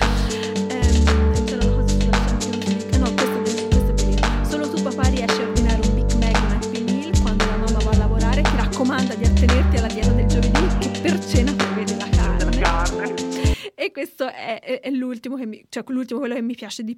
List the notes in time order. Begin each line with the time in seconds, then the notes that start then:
Already playing: G1 G2 D4
0.02 A#3, clap, closed hi-hat, shaker
0.17 shaker
0.29 A4, shaker
0.43 closed hi-hat, shaker
0.55 G3, closed hi-hat, shaker
0.70 shaker
0.82 D2 D4, kick, shaker
0.88 shaker
0.92 closed hi-hat, shaker
0.96 shaker
1.01 shaker
1.05 A4, clap, closed hi-hat, shaker
1.09 shaker
1.35 A#3, kick, shaker
1.48 closed hi-hat, shaker
1.61 G1 G2, closed hi-hat, shaker
1.87 D4, shaker
2.01 closed hi-hat, shaker
2.13 A#3, clap, closed hi-hat, shaker
2.28 shaker
2.40 A4, shaker
2.53 closed hi-hat
2.62 closed hi-hat
2.66 G3, closed hi-hat, shaker
2.71 closed hi-hat
2.80 shaker
2.93 D4, kick, shaker
3.06 closed hi-hat, shaker
3.19 A4, clap, closed hi-hat, shaker
3.46 A#3, shaker
3.49 shaker
3.51 shaker
3.53 shaker
3.56 closed hi-hat, shaker
3.59 shaker
3.72 G1 G2, kick, closed hi-hat, shaker
3.98 D4, shaker
4.12 shaker
4.18 closed hi-hat
4.24 A#3, clap, closed hi-hat, shaker
4.50 A4, shaker
4.64 closed hi-hat, shaker
4.76 G3, closed hi-hat, shaker
4.91 shaker
5.03 D4, kick, shaker
5.17 closed hi-hat, shaker
5.29 A4, clap, closed hi-hat, shaker
5.55 A1 A#3, kick, shaker
5.69 closed hi-hat, shaker
5.82 G1 G2, closed hi-hat, shaker
6.08 D4, shaker
6.22 closed hi-hat, shaker
6.27 closed hi-hat
6.31 A#3, closed hi-hat
6.36 clap, closed hi-hat, shaker
6.49 shaker
6.61 A4, shaker
6.75 closed hi-hat, shaker
6.87 G3, closed hi-hat, shaker
7.02 shaker
7.13 D1 D4, kick, shaker
7.27 closed hi-hat
7.40 A4, clap, closed hi-hat, shaker
7.66 A1 A#3, shaker
7.80 closed hi-hat, shaker
7.92 G1 G2, kick, closed hi-hat, shaker
8.19 D#4, shaker
8.33 closed hi-hat, shaker
8.45 A#3, clap, closed hi-hat, shaker
8.60 shaker
8.71 G4, shaker
8.85 closed hi-hat, shaker
8.98 G3, closed hi-hat, shaker
9.03 closed hi-hat
9.06 closed hi-hat
9.11 shaker
9.24 D2 D#4, kick, shaker
9.37 closed hi-hat, shaker
9.50 G4, clap, closed hi-hat, shaker
9.77 A#3, kick, shaker
9.90 closed hi-hat, shaker
10.02 G1 G2, closed hi-hat, shaker
10.30 D#4, shaker
10.43 closed hi-hat, shaker
10.56 A#3, clap, closed hi-hat, shaker
10.70 shaker
10.81 G4, shaker
10.95 closed hi-hat, shaker
11.08 G3, closed hi-hat, shaker
11.22 shaker
11.34 D#4, kick, shaker
11.47 closed hi-hat, shaker
11.60 G4, clap, closed hi-hat, shaker
11.87 A#3, shaker
12.00 closed hi-hat, shaker
12.13 F1 F3, kick, closed hi-hat, shaker
12.18 shaker
12.22 shaker
12.40 D#4, shaker
12.53 closed hi-hat, shaker
12.66 C4, clap, closed hi-hat, shaker
12.79 shaker
12.85 shaker
12.92 A4
13.06 shaker
13.18 C4, closed hi-hat, shaker
13.32 shaker
13.44 D#4, kick, shaker